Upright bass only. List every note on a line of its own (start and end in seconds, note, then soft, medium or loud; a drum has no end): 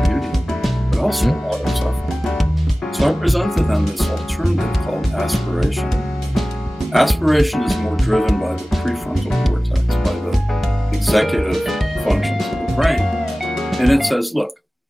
0.05 0.57 E2 medium
0.63 0.93 B1 medium
0.93 1.19 D2 medium
1.23 1.67 D2 medium
1.67 1.92 B1 medium
1.97 2.35 D2 medium
2.40 2.65 D#2 medium
2.98 3.24 D#2 medium
3.28 3.41 A#1 medium
3.42 muted upright bass stroke soft
3.57 3.83 D#2 medium
4.00 4.27 D#2 medium
4.29 4.42 D#2 medium
4.44 4.57 F#2 medium
4.60 4.73 A#1 medium
4.74 5.26 D#2 medium
5.32 5.63 A#1 medium
5.63 5.88 C#2 medium
5.92 6.36 C#2 medium
6.36 6.62 A#1 medium
6.66 7.04 D#3 medium
7.10 7.36 E2 loud
7.68 7.94 E2 medium
7.99 8.12 B1 medium
8.13 muted upright bass stroke soft
8.29 8.54 E2 medium
8.72 8.98 E2 medium
9.01 9.14 E2 medium
9.15 9.28 G2 medium
9.30 9.43 B1 medium
9.47 9.98 A#1 medium
10.04 10.36 F2 medium
10.34 10.60 G#1 medium
10.63 11.09 G#1 medium
11.07 11.33 F2 medium
11.37 11.75 D2 medium
11.81 11.97 D#2 medium
11.95 12.08 D#3 medium
12.10 12.36 G#2 medium
12.54 muted upright bass stroke soft
12.68 12.82 A#1 medium
12.84 muted upright bass stroke soft
12.97 13.12 F#2 medium
13.12 13.77 D#2 medium
13.87 14.11 G#2 medium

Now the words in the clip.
beauty, but also mm-hmm. a lot of suffering. So I present to them this alternative called aspiration. Aspiration is more driven by the prefrontal cortex, by the executive functions of the brain. And it says, look,